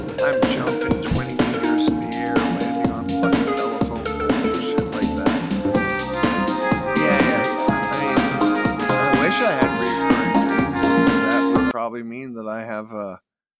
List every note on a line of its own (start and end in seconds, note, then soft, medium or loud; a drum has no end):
0.00 0.49 F1 medium
0.00 0.64 D#4 medium
0.00 2.52 D#4 medium
0.00 0.64 G#4 medium
0.00 0.63 A#4 medium
0.00 0.64 C5 medium
0.00 2.40 C5 medium
0.00 0.65 F5 loud
0.09 snare soft
0.09 closed hi-hat soft
0.18 0.28 C5 medium
0.18 closed hi-hat medium
0.18 open hi-hat loud
0.33 0.39 C5 medium
0.33 closed hi-hat soft
0.42 kick loud
0.42 snare loud
0.42 closed hi-hat medium
0.57 0.63 F1 loud
0.57 snare medium
0.57 closed hi-hat soft
0.67 1.13 D#4 medium
0.67 1.13 G#4 medium
0.67 0.76 A#4 medium
0.67 1.13 C5 medium
0.67 1.13 F5 medium
0.67 snare medium
0.67 closed hi-hat medium
0.67 open hi-hat loud
0.71 6.44 F5 medium
0.71 3.81 G#5 medium
0.81 0.87 A#4 medium
0.81 closed hi-hat soft
0.81 closed hi-hat medium
0.91 kick loud
0.91 closed hi-hat medium
1.05 snare soft
1.05 open hi-hat medium
1.15 1.33 F1 loud
1.15 1.62 D#4 medium
1.15 1.62 G#4 medium
1.15 1.62 C5 medium
1.15 1.62 F5 medium
1.15 closed hi-hat medium
1.15 open hi-hat loud
1.30 closed hi-hat soft
1.39 1.49 F1 medium
1.39 kick loud
1.39 snare loud
1.39 closed hi-hat medium
1.54 1.62 A#4 medium
1.54 snare soft
1.54 closed hi-hat soft
1.63 3.81 C#4 medium
1.63 2.32 D#4 medium
1.63 closed hi-hat medium
1.63 open hi-hat loud
1.78 3.81 A#4 medium
1.78 closed hi-hat soft
1.87 2.43 A#1 medium
1.87 2.58 G#3 medium
1.87 2.58 C#4 medium
1.87 2.58 F4 medium
1.87 2.58 A#4 loud
1.87 kick loud
1.87 closed hi-hat medium
2.02 closed hi-hat soft
2.12 closed hi-hat medium
2.12 open hi-hat loud
2.26 closed hi-hat soft
2.36 kick loud
2.36 snare loud
2.36 closed hi-hat medium
2.50 2.57 A#1 loud
2.50 closed hi-hat medium
2.60 3.06 G#3 medium
2.60 3.06 C#4 medium
2.60 3.06 F4 medium
2.60 3.06 A#4 medium
2.60 closed hi-hat medium
2.60 open hi-hat loud
2.75 closed hi-hat soft
2.84 3.15 F2 medium
2.84 kick loud
2.84 closed hi-hat medium
3.08 3.79 G#3 medium
3.08 3.79 C#4 medium
3.08 3.79 F4 medium
3.08 3.79 A#4 medium
3.08 closed hi-hat medium
3.08 open hi-hat loud
3.23 3.29 A#1 medium
3.23 3.35 A#4 medium
3.23 closed hi-hat soft
3.33 kick loud
3.33 snare loud
3.33 closed hi-hat medium
3.47 3.54 G#4 medium
3.47 closed hi-hat soft
3.57 3.66 G#4 medium
3.57 closed hi-hat medium
3.57 open hi-hat loud
3.71 snare soft
3.81 4.36 D2 medium
3.81 4.51 C4 medium
3.81 5.75 D4 medium
3.81 4.51 F4 medium
3.81 4.52 A4 medium
3.81 4.52 D5 loud
3.81 kick loud
3.81 closed hi-hat medium
3.96 snare soft
3.96 closed hi-hat soft
4.05 4.15 A4 medium
4.05 closed hi-hat medium
4.05 open hi-hat loud
4.20 4.26 A4 medium
4.20 closed hi-hat soft
4.29 kick loud
4.29 snare loud
4.29 closed hi-hat medium
4.39 10.27 C5 medium
4.44 4.50 D2 loud
4.44 5.11 A4 loud
4.44 snare medium
4.44 closed hi-hat soft
4.54 5.00 C4 medium
4.54 5.00 F4 medium
4.54 5.00 A4 medium
4.54 5.00 D5 medium
4.54 snare medium
4.54 closed hi-hat medium
4.54 open hi-hat loud
4.68 5.75 A5 medium
4.68 closed hi-hat soft
4.78 kick loud
4.78 closed hi-hat medium
4.92 snare soft
4.92 open hi-hat medium
5.02 5.20 D2 loud
5.02 5.72 C4 medium
5.02 5.72 F4 medium
5.02 5.73 A4 medium
5.02 5.73 D5 medium
5.02 closed hi-hat medium
5.02 open hi-hat loud
5.17 closed hi-hat soft
5.26 kick loud
5.26 snare loud
5.26 closed hi-hat medium
5.41 5.47 A1 medium
5.41 snare soft
5.41 closed hi-hat soft
5.51 5.60 C2 loud
5.51 closed hi-hat medium
5.51 open hi-hat loud
5.65 5.71 G2 medium
5.65 closed hi-hat soft
5.74 6.30 C2 loud
5.74 6.45 A#3 medium
5.74 6.45 D#4 medium
5.74 10.27 D#4 medium
5.74 6.00 G4 loud
5.74 6.45 G4 medium
5.74 7.66 C5 medium
5.74 6.45 C5 loud
5.74 7.66 A#5 medium
5.74 7.66 D#6 medium
5.74 kick loud
5.74 closed hi-hat medium
5.74 tambourine medium
5.89 closed hi-hat soft
5.89 tambourine soft
5.99 closed hi-hat medium
5.99 open hi-hat loud
5.99 tambourine medium
6.12 6.45 F4 medium
6.12 closed hi-hat soft
6.12 tambourine soft
6.23 7.68 G5 medium
6.23 kick loud
6.23 snare loud
6.23 closed hi-hat medium
6.38 6.44 C2 loud
6.38 closed hi-hat soft
6.47 6.93 A#3 medium
6.47 6.93 D#4 medium
6.47 6.93 G4 medium
6.47 6.94 C5 medium
6.47 closed hi-hat medium
6.47 open hi-hat loud
6.47 tambourine medium
6.62 6.77 G#4 medium
6.62 8.37 A#5 medium
6.62 closed hi-hat soft
6.62 tambourine soft
6.72 7.02 G1 medium
6.72 kick loud
6.72 closed hi-hat medium
6.72 tambourine soft
6.86 7.61 G4 loud
6.95 7.66 A#3 medium
6.95 7.66 D#4 medium
6.95 7.66 G4 medium
6.95 7.66 C5 medium
6.95 closed hi-hat medium
6.95 open hi-hat loud
6.95 tambourine medium
7.10 7.17 C2 medium
7.10 closed hi-hat soft
7.10 tambourine soft
7.20 kick loud
7.20 snare loud
7.20 closed hi-hat medium
7.20 tambourine soft
7.34 closed hi-hat soft
7.44 closed hi-hat medium
7.44 open hi-hat loud
7.44 tambourine medium
7.58 snare soft
7.58 tambourine soft
7.68 8.23 F1 loud
7.68 8.39 G#3 medium
7.68 9.36 G#3 medium
7.68 8.38 D#4 medium
7.68 7.94 G#4 loud
7.68 8.39 C5 medium
7.68 9.36 F5 medium
7.68 8.39 F5 loud
7.68 9.36 D#6 medium
7.68 kick loud
7.68 closed hi-hat medium
7.68 tambourine medium
7.83 snare soft
7.83 closed hi-hat soft
7.83 tambourine soft
7.92 closed hi-hat medium
7.92 open hi-hat medium
7.92 tambourine medium
8.07 8.39 G4 medium
8.07 closed hi-hat soft
8.07 tambourine soft
8.17 kick loud
8.17 snare loud
8.17 closed hi-hat medium
8.17 tambourine medium
8.31 8.38 F1 loud
8.31 snare medium
8.31 closed hi-hat medium
8.36 11.55 G#5 medium
8.41 8.87 D#4 medium
8.41 8.87 G#4 medium
8.41 8.87 C5 medium
8.41 8.87 F5 medium
8.41 snare medium
8.41 closed hi-hat medium
8.41 open hi-hat loud
8.41 tambourine medium
8.55 8.71 A#4 medium
8.55 closed hi-hat medium
8.55 closed hi-hat soft
8.55 tambourine soft
8.65 kick loud
8.65 closed hi-hat medium
8.65 tambourine medium
8.79 9.54 G#4 loud
8.79 snare soft
8.79 open hi-hat medium
8.89 9.07 F1 loud
8.89 9.36 D#4 medium
8.89 9.37 G#4 medium
8.89 9.37 C5 medium
8.89 9.37 F5 medium
8.89 closed hi-hat medium
8.89 open hi-hat loud
8.89 tambourine medium
9.04 closed hi-hat soft
9.04 tambourine soft
9.13 9.23 F1 loud
9.13 kick loud
9.13 snare loud
9.13 closed hi-hat medium
9.13 tambourine soft
9.28 snare soft
9.28 closed hi-hat soft
9.38 11.55 C#4 medium
9.38 11.53 A#4 medium
9.38 11.53 G#5 medium
9.38 11.53 A#5 medium
9.38 closed hi-hat medium
9.38 open hi-hat loud
9.38 tambourine medium
9.47 11.55 A#4 loud
9.52 closed hi-hat soft
9.62 10.17 A#1 loud
9.62 10.32 G#3 medium
9.62 10.32 C#4 medium
9.62 9.87 F4 loud
9.62 10.32 F4 medium
9.62 10.32 A#4 loud
9.62 kick loud
9.62 closed hi-hat medium
9.62 tambourine medium
9.76 closed hi-hat soft
9.76 tambourine soft
9.86 closed hi-hat medium
9.86 open hi-hat medium
9.86 tambourine medium
10.00 10.32 D#4 medium
10.00 closed hi-hat soft
10.00 tambourine soft
10.10 kick loud
10.10 snare loud
10.10 closed hi-hat medium
10.10 tambourine soft
10.25 10.31 A#1 loud
10.25 closed hi-hat medium
10.34 10.80 G#3 medium
10.34 10.80 C#4 medium
10.34 10.81 F4 medium
10.34 10.81 A#4 medium
10.34 closed hi-hat medium
10.34 open hi-hat medium
10.34 tambourine medium
10.49 10.64 G4 medium
10.49 closed hi-hat medium
10.49 tambourine soft
10.59 10.89 F2 medium
10.59 kick loud
10.59 closed hi-hat medium
10.59 tambourine medium
10.73 11.48 F4 loud
10.83 11.53 G#3 medium
10.83 11.53 C#4 medium
10.83 11.53 F4 medium
10.83 11.53 A#4 medium
10.83 closed hi-hat medium
10.83 open hi-hat loud
10.83 tambourine medium
10.97 11.04 A#1 medium
10.97 closed hi-hat soft
10.97 tambourine soft
11.07 kick loud
11.07 snare loud
11.07 closed hi-hat medium
11.21 closed hi-hat soft
11.31 closed hi-hat medium
11.31 open hi-hat loud
11.31 tambourine medium
11.46 closed hi-hat soft
11.46 tambourine soft
11.55 11.71 D2 medium
11.55 11.71 F3 medium
11.55 11.71 C4 loud
11.55 11.71 D4 medium
11.55 11.71 F4 loud
11.55 11.71 A4 medium
11.55 11.71 D5 medium
11.55 11.71 D5 loud
11.55 11.71 C6 medium
11.55 11.71 D6 medium
11.55 kick loud
11.55 closed hi-hat medium
11.55 tambourine medium